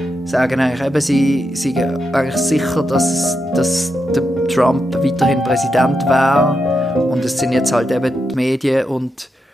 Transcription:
0, 0, Header, 1, 2, 480
1, 0, Start_track
1, 0, Key_signature, -4, "minor"
1, 0, Tempo, 663717
1, 1276, Tempo, 589391
1, 1277, Time_signature, 3, 2, 24, 8
1, 2716, Tempo, 567644
1, 5116, Tempo, 597015
1, 6698, End_track
2, 0, Start_track
2, 0, Title_t, "Felt piano"
2, 0, Program_c, 0, 0
2, 0, Control_c, 0, 64, 127
2, 0, Note_on_c, 0, 41, 53
2, 0, Note_on_c, 0, 60, 47
2, 0, Note_on_c, 0, 69, 63
2, 784, Note_off_c, 0, 69, 0
2, 786, Note_off_c, 0, 60, 0
2, 809, Note_on_c, 0, 53, 45
2, 811, Note_on_c, 0, 57, 37
2, 814, Note_on_c, 0, 60, 46
2, 1247, Note_off_c, 0, 41, 0
2, 1261, Note_off_c, 0, 53, 0
2, 1262, Note_off_c, 0, 57, 0
2, 1264, Note_off_c, 0, 60, 0
2, 1273, Note_on_c, 0, 77, 64
2, 1274, Note_on_c, 0, 41, 55
2, 1284, Note_on_c, 0, 68, 51
2, 1286, Control_c, 0, 64, 0
2, 1446, Control_c, 0, 64, 127
2, 1745, Note_on_c, 0, 75, 60
2, 1752, Note_on_c, 0, 53, 35
2, 1757, Note_on_c, 0, 56, 31
2, 1759, Note_on_c, 0, 60, 36
2, 1772, Note_off_c, 0, 77, 0
2, 1974, Note_off_c, 0, 68, 0
2, 2143, Note_off_c, 0, 53, 0
2, 2146, Note_off_c, 0, 56, 0
2, 2147, Note_off_c, 0, 60, 0
2, 2238, Note_on_c, 0, 53, 40
2, 2238, Note_on_c, 0, 77, 79
2, 2243, Note_on_c, 0, 56, 39
2, 2246, Note_on_c, 0, 60, 48
2, 2252, Note_off_c, 0, 75, 0
2, 2474, Note_on_c, 0, 75, 61
2, 2487, Note_off_c, 0, 77, 0
2, 2618, Note_off_c, 0, 53, 0
2, 2621, Note_off_c, 0, 56, 0
2, 2623, Note_off_c, 0, 60, 0
2, 2682, Note_off_c, 0, 41, 0
2, 2712, Note_on_c, 0, 73, 74
2, 2713, Note_on_c, 0, 41, 60
2, 2719, Note_off_c, 0, 75, 0
2, 2721, Note_on_c, 0, 70, 50
2, 2727, Control_c, 0, 64, 0
2, 2874, Control_c, 0, 64, 127
2, 3063, Note_on_c, 0, 72, 56
2, 3083, Note_off_c, 0, 73, 0
2, 3165, Note_off_c, 0, 70, 0
2, 3178, Note_on_c, 0, 70, 74
2, 3191, Note_off_c, 0, 72, 0
2, 3192, Note_on_c, 0, 53, 40
2, 3192, Note_on_c, 0, 58, 38
2, 3196, Note_on_c, 0, 61, 42
2, 3405, Note_off_c, 0, 70, 0
2, 3419, Note_on_c, 0, 70, 82
2, 3572, Note_off_c, 0, 53, 0
2, 3572, Note_off_c, 0, 58, 0
2, 3574, Note_off_c, 0, 61, 0
2, 3660, Note_on_c, 0, 53, 44
2, 3664, Note_on_c, 0, 58, 46
2, 3665, Note_on_c, 0, 61, 50
2, 3894, Note_on_c, 0, 73, 80
2, 3915, Note_off_c, 0, 70, 0
2, 4045, Note_off_c, 0, 53, 0
2, 4047, Note_off_c, 0, 58, 0
2, 4048, Note_off_c, 0, 61, 0
2, 4109, Note_off_c, 0, 41, 0
2, 4130, Note_off_c, 0, 73, 0
2, 4136, Note_on_c, 0, 79, 99
2, 4143, Note_on_c, 0, 73, 67
2, 4146, Note_on_c, 0, 46, 65
2, 4157, Control_c, 0, 64, 0
2, 4308, Control_c, 0, 64, 127
2, 4375, Note_on_c, 0, 77, 83
2, 4388, Note_off_c, 0, 79, 0
2, 4608, Note_on_c, 0, 79, 94
2, 4623, Note_on_c, 0, 53, 47
2, 4628, Note_on_c, 0, 58, 41
2, 4629, Note_on_c, 0, 61, 47
2, 4632, Note_off_c, 0, 77, 0
2, 4840, Note_off_c, 0, 73, 0
2, 4860, Note_on_c, 0, 77, 85
2, 4871, Note_off_c, 0, 79, 0
2, 5015, Note_off_c, 0, 53, 0
2, 5018, Note_off_c, 0, 58, 0
2, 5019, Note_off_c, 0, 61, 0
2, 5105, Note_on_c, 0, 75, 89
2, 5112, Note_on_c, 0, 53, 51
2, 5117, Note_off_c, 0, 77, 0
2, 5118, Note_on_c, 0, 58, 43
2, 5118, Note_on_c, 0, 61, 52
2, 5343, Note_on_c, 0, 73, 72
2, 5349, Note_off_c, 0, 75, 0
2, 5489, Note_off_c, 0, 53, 0
2, 5492, Note_off_c, 0, 58, 0
2, 5492, Note_off_c, 0, 61, 0
2, 5554, Note_off_c, 0, 46, 0
2, 5581, Note_on_c, 0, 48, 58
2, 5584, Note_on_c, 0, 72, 77
2, 5590, Note_off_c, 0, 73, 0
2, 5594, Control_c, 0, 64, 0
2, 5595, Note_on_c, 0, 64, 60
2, 5722, Control_c, 0, 64, 127
2, 5934, Note_on_c, 0, 77, 66
2, 5953, Note_off_c, 0, 72, 0
2, 6050, Note_off_c, 0, 64, 0
2, 6056, Note_on_c, 0, 55, 38
2, 6057, Note_on_c, 0, 60, 36
2, 6060, Note_off_c, 0, 77, 0
2, 6060, Note_on_c, 0, 76, 69
2, 6062, Note_on_c, 0, 64, 40
2, 6448, Note_off_c, 0, 55, 0
2, 6449, Note_off_c, 0, 60, 0
2, 6452, Note_off_c, 0, 64, 0
2, 6516, Note_off_c, 0, 76, 0
2, 6536, Note_on_c, 0, 55, 43
2, 6539, Note_on_c, 0, 60, 38
2, 6544, Note_on_c, 0, 64, 44
2, 6698, Note_off_c, 0, 48, 0
2, 6698, Note_off_c, 0, 55, 0
2, 6698, Note_off_c, 0, 60, 0
2, 6698, Note_off_c, 0, 64, 0
2, 6698, End_track
0, 0, End_of_file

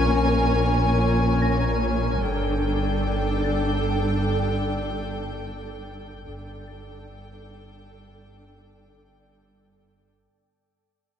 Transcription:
0, 0, Header, 1, 8, 480
1, 0, Start_track
1, 0, Tempo, 500000
1, 10746, End_track
2, 0, Start_track
2, 0, Title_t, "Celesta"
2, 0, Program_c, 0, 8
2, 0, Control_c, 0, 64, 127
2, 1363, Note_on_c, 0, 94, 34
2, 2142, Control_c, 0, 64, 0
2, 2328, Control_c, 0, 64, 127
2, 3304, Note_on_c, 0, 93, 31
2, 3652, Note_off_c, 0, 94, 0
2, 5596, Note_off_c, 0, 93, 0
2, 6410, Note_on_c, 0, 93, 25
2, 8705, Note_off_c, 0, 93, 0
2, 9929, Control_c, 0, 64, 0
2, 10746, End_track
3, 0, Start_track
3, 0, Title_t, "Violin section"
3, 0, Program_c, 1, 48
3, 0, Note_on_c, 1, 80, 35
3, 2082, Note_off_c, 1, 80, 0
3, 2125, Note_on_c, 1, 79, 40
3, 5979, Note_off_c, 1, 79, 0
3, 6024, Note_on_c, 1, 79, 42
3, 9683, Note_off_c, 1, 79, 0
3, 10746, End_track
4, 0, Start_track
4, 0, Title_t, "Ambient pad"
4, 0, Program_c, 2, 92
4, 0, Note_on_c, 2, 70, 49
4, 0, Note_on_c, 2, 73, 44
4, 0, Note_on_c, 2, 80, 45
4, 2096, Note_off_c, 2, 70, 0
4, 2096, Note_off_c, 2, 80, 0
4, 2098, Note_off_c, 2, 73, 0
4, 2134, Note_on_c, 2, 69, 46
4, 2135, Note_on_c, 2, 74, 44
4, 2136, Note_on_c, 2, 79, 42
4, 6014, Note_off_c, 2, 69, 0
4, 6015, Note_off_c, 2, 79, 0
4, 6019, Note_off_c, 2, 74, 0
4, 6025, Note_on_c, 2, 69, 44
4, 6026, Note_on_c, 2, 79, 44
4, 6031, Note_on_c, 2, 74, 48
4, 9875, Note_off_c, 2, 69, 0
4, 9876, Note_off_c, 2, 79, 0
4, 9878, Note_off_c, 2, 74, 0
4, 10746, End_track
5, 0, Start_track
5, 0, Title_t, "Viola section"
5, 0, Program_c, 3, 48
5, 0, Note_on_c, 3, 61, 32
5, 0, Note_on_c, 3, 70, 33
5, 2090, Note_off_c, 3, 61, 0
5, 2091, Note_off_c, 3, 70, 0
5, 2130, Note_on_c, 3, 62, 35
5, 2131, Note_on_c, 3, 69, 33
5, 5982, Note_off_c, 3, 62, 0
5, 5982, Note_off_c, 3, 69, 0
5, 6014, Note_on_c, 3, 69, 42
5, 6016, Note_on_c, 3, 62, 36
5, 9678, Note_off_c, 3, 69, 0
5, 9679, Note_off_c, 3, 62, 0
5, 10746, End_track
6, 0, Start_track
6, 0, Title_t, "Cello section"
6, 0, Program_c, 4, 48
6, 0, Note_on_c, 4, 46, 42
6, 2091, Note_off_c, 4, 46, 0
6, 2128, Note_on_c, 4, 43, 46
6, 6003, Note_off_c, 4, 43, 0
6, 6015, Note_on_c, 4, 43, 47
6, 9678, Note_off_c, 4, 43, 0
6, 10746, End_track
7, 0, Start_track
7, 0, Title_t, "Double bass section"
7, 0, Program_c, 5, 48
7, 0, Note_on_c, 5, 34, 36
7, 2092, Note_off_c, 5, 34, 0
7, 2129, Note_on_c, 5, 31, 39
7, 6004, Note_off_c, 5, 31, 0
7, 6016, Note_on_c, 5, 31, 41
7, 9679, Note_off_c, 5, 31, 0
7, 10746, End_track
8, 0, Start_track
8, 0, Title_t, "Sub bass"
8, 0, Program_c, 6, 38
8, 0, Note_on_c, 6, 34, 56
8, 2115, Note_on_c, 6, 31, 53
8, 2130, Note_off_c, 6, 34, 0
8, 6013, Note_off_c, 6, 31, 0
8, 6021, Note_on_c, 6, 31, 56
8, 9873, Note_off_c, 6, 31, 0
8, 10746, End_track
0, 0, End_of_file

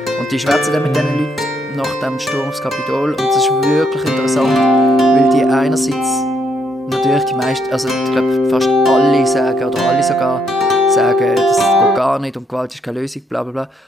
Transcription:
0, 0, Header, 1, 2, 480
1, 0, Start_track
1, 0, Tempo, 878477
1, 275, Time_signature, 4, 2, 24, 8
1, 1240, Tempo, 903614
1, 2680, Tempo, 934579
1, 3160, Tempo, 990099
1, 4120, Tempo, 952381
1, 4600, Tempo, 916031
1, 6240, End_track
2, 0, Start_track
2, 0, Title_t, "Guzheng"
2, 0, Program_c, 0, 107
2, 0, Note_on_c, 0, 46, 50
2, 0, Note_on_c, 0, 70, 74
2, 35, Note_on_c, 0, 72, 68
2, 253, Note_on_c, 0, 50, 51
2, 267, Note_off_c, 0, 46, 0
2, 278, Note_on_c, 0, 74, 83
2, 514, Note_off_c, 0, 72, 0
2, 517, Note_on_c, 0, 72, 65
2, 750, Note_off_c, 0, 70, 0
2, 753, Note_on_c, 0, 70, 72
2, 1004, Note_off_c, 0, 72, 0
2, 1006, Note_on_c, 0, 72, 70
2, 1238, Note_off_c, 0, 74, 0
2, 1240, Note_on_c, 0, 74, 73
2, 1473, Note_off_c, 0, 72, 0
2, 1475, Note_on_c, 0, 72, 62
2, 1709, Note_off_c, 0, 50, 0
2, 1725, Note_on_c, 0, 67, 65
2, 1894, Note_off_c, 0, 70, 0
2, 1961, Note_on_c, 0, 70, 65
2, 2191, Note_on_c, 0, 48, 44
2, 2194, Note_off_c, 0, 72, 0
2, 2196, Note_on_c, 0, 72, 70
2, 2219, Note_off_c, 0, 74, 0
2, 2351, Note_on_c, 0, 55, 24
2, 2378, Note_on_c, 0, 58, 28
2, 2398, Note_on_c, 0, 60, 33
2, 2412, Note_on_c, 0, 62, 33
2, 2426, Note_on_c, 0, 65, 38
2, 2453, Note_off_c, 0, 67, 0
2, 2455, Note_on_c, 0, 67, 53
2, 2458, Note_off_c, 0, 55, 0
2, 2682, Note_off_c, 0, 65, 0
2, 2684, Note_on_c, 0, 65, 57
2, 3076, Note_off_c, 0, 70, 0
2, 3157, Note_off_c, 0, 60, 0
2, 3159, Note_on_c, 0, 60, 44
2, 3225, Note_off_c, 0, 72, 0
2, 3636, Note_off_c, 0, 48, 0
2, 3642, Note_off_c, 0, 67, 0
2, 3645, Note_on_c, 0, 67, 56
2, 3817, Note_off_c, 0, 62, 0
2, 3889, Note_on_c, 0, 70, 57
2, 3935, Note_off_c, 0, 65, 0
2, 3992, Note_off_c, 0, 58, 0
2, 4108, Note_on_c, 0, 48, 43
2, 4120, Note_on_c, 0, 72, 75
2, 4478, Note_off_c, 0, 67, 0
2, 4480, Note_on_c, 0, 67, 59
2, 4604, Note_on_c, 0, 65, 59
2, 4635, Note_off_c, 0, 60, 0
2, 4964, Note_off_c, 0, 70, 0
2, 5077, Note_on_c, 0, 53, 45
2, 5081, Note_off_c, 0, 48, 0
2, 5089, Note_off_c, 0, 65, 0
2, 5091, Note_on_c, 0, 65, 63
2, 5138, Note_off_c, 0, 72, 0
2, 5452, Note_off_c, 0, 67, 0
2, 5454, Note_on_c, 0, 67, 55
2, 5521, Note_on_c, 0, 70, 46
2, 5569, Note_off_c, 0, 67, 0
2, 5571, Note_on_c, 0, 67, 68
2, 5918, Note_off_c, 0, 65, 0
2, 5920, Note_on_c, 0, 65, 61
2, 6028, Note_on_c, 0, 55, 46
2, 6041, Note_off_c, 0, 67, 0
2, 6043, Note_on_c, 0, 67, 71
2, 6240, Note_off_c, 0, 53, 0
2, 6240, Note_off_c, 0, 55, 0
2, 6240, Note_off_c, 0, 65, 0
2, 6240, Note_off_c, 0, 67, 0
2, 6240, Note_off_c, 0, 70, 0
2, 6240, End_track
0, 0, End_of_file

